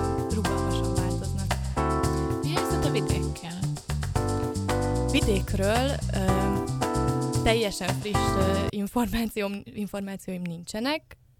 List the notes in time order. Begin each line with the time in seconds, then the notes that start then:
Already playing: F1 C4 E4 G4 A4
0.03 cajon slap, shaker
0.18 cajon bass
0.30 F2, cajon slap, shaker
0.44 F1 C4 E4 G4 C5, cajon slap, shaker
0.57 shaker
0.70 A1, cajon slap, shaker
0.84 cajon slap, shaker
0.96 A1, cajon bass, shaker
1.10 shaker
1.23 F1, cajon slap, shaker
1.37 cajon slap, shaker
1.50 C2, cajon slap, shaker
1.64 shaker
1.77 D2 C4 E4 F#4 A4, shaker
1.90 cajon slap, shaker
2.03 D2, cajon bass, shaker
2.16 shaker
2.30 cajon bass
2.43 D3, cajon slap, shaker
2.56 C4 E4 F#4 A4, cajon slap, shaker
2.69 D2, cajon slap, shaker
2.83 D3, cajon bass, shaker
2.96 shaker
3.08 D2, cajon bass, shaker
3.22 cajon slap, shaker
3.36 cajon slap, shaker
3.49 cajon slap, shaker
3.62 D3, cajon slap, shaker
3.76 cajon slap, shaker
3.89 D2, cajon slap, shaker
4.02 F#1, cajon slap, shaker
4.15 G1 B3 D4 F4 A4, cajon bass, shaker
4.28 cajon slap, shaker
4.42 cajon bass
4.55 G2, cajon slap, shaker
4.68 G1 B3 D4 F4 B4, cajon slap, shaker
4.82 shaker
4.95 B1, cajon slap, shaker
5.09 cajon slap, shaker
5.21 B1, cajon bass, shaker
5.35 shaker
5.48 G1, cajon slap, shaker
5.62 cajon slap, shaker
5.74 D2, cajon slap, shaker
5.88 shaker
6.02 B1, cajon slap, shaker
6.14 cajon slap, shaker
6.28 C2 B3 D4 E4 G4, cajon bass, shaker
6.40 cajon slap, shaker
6.55 cajon bass
6.67 C3, cajon slap, shaker
6.81 B3 D4 E4 A4, cajon slap, shaker
6.94 C2, shaker
7.08 C3, cajon bass, shaker
7.21 cajon slap, shaker
7.33 B2, cajon bass, shaker
7.48 shaker
7.61 cajon slap, shaker
7.74 cajon slap, shaker
7.88 C3, cajon slap, shaker
8.02 shaker
8.14 F1 A3 C4 E4 G4, cajon bass, shaker
8.27 G1, cajon bass, shaker
8.41 F2, cajon bass, shaker
8.54 cajon slap, shaker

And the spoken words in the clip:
rugalmasan változnak. Mi a helyzet a vidékkel? Vidékről teljesen friss információm, információim nincsenek.